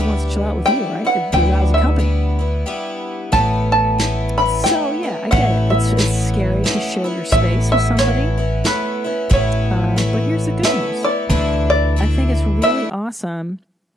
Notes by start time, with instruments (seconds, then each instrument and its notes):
Already playing: upright bass D2, five-string banjo E5
0.00 twelve-string acoustic guitar G3 B3 D4 E4
0.66 twelve-string acoustic guitar G3 B3 D4 E4, five-string banjo G5
1.05 twelve-string acoustic guitar B3 D4 E4, five-string banjo F#5
1.32 upright bass D2, twelve-string acoustic guitar D3 G3 B3 D4 E4, five-string banjo G5
1.74 five-string banjo E5
1.99 twelve-string acoustic guitar G3 B3 D4 E4
2.39 twelve-string acoustic guitar B3 D4 E4
2.66 twelve-string acoustic guitar G3 B3 D4 E4
3.32 upright bass A1, twelve-string acoustic guitar A2 A3 B3 C#4 E4, five-string banjo A5, kick, closed hi-hat
3.72 five-string banjo A5
3.98 twelve-string acoustic guitar A3 B3 C#4 E4, snare, closed hi-hat
4.38 twelve-string acoustic guitar B3 C#4 E4, five-string banjo B5
4.64 twelve-string acoustic guitar A3 B3 C#4 E4, five-string banjo G5, snare, closed hi-hat
5.03 twelve-string acoustic guitar B3 C#4 E4
5.31 upright bass A1, twelve-string acoustic guitar A2 A3 B3 C#4 E4, five-string banjo F#5, kick, closed hi-hat
5.70 five-string banjo E5
5.97 twelve-string acoustic guitar A3 B3 C#4 E4, snare, closed hi-hat
6.64 twelve-string acoustic guitar A3 B3 C#4 E4, snare, closed hi-hat
7.04 twelve-string acoustic guitar B3 C#4 E4
7.30 upright bass A1, twelve-string acoustic guitar A2 A3 B3 C#4 E4, five-string banjo E5, kick, closed hi-hat
7.72 five-string banjo E5
7.97 twelve-string acoustic guitar A3 B3 C#4 E4, five-string banjo C#5, snare, closed hi-hat
8.38 twelve-string acoustic guitar B3 C#4 E4
8.64 twelve-string acoustic guitar A3 B3 C#4 E4, five-string banjo B4, snare, closed hi-hat
9.04 twelve-string acoustic guitar B3 C#4 E4
9.29 upright bass A1, twelve-string acoustic guitar A2 A3 B3 C#4 E4, five-string banjo C#5, kick, closed hi-hat
9.96 twelve-string acoustic guitar A3 B3 C#4 E4, snare, closed hi-hat
10.63 twelve-string acoustic guitar A3 B3 C#4 E4, five-string banjo E5, snare, closed hi-hat
11.03 twelve-string acoustic guitar B3 E4, five-string banjo D5
11.29 upright bass D2, twelve-string acoustic guitar D3 E3 A3 D4 E4
11.70 five-string banjo D5
11.96 twelve-string acoustic guitar E3 A3 D4 E4
12.62 twelve-string acoustic guitar E3 A3 D4 E4, five-string banjo E5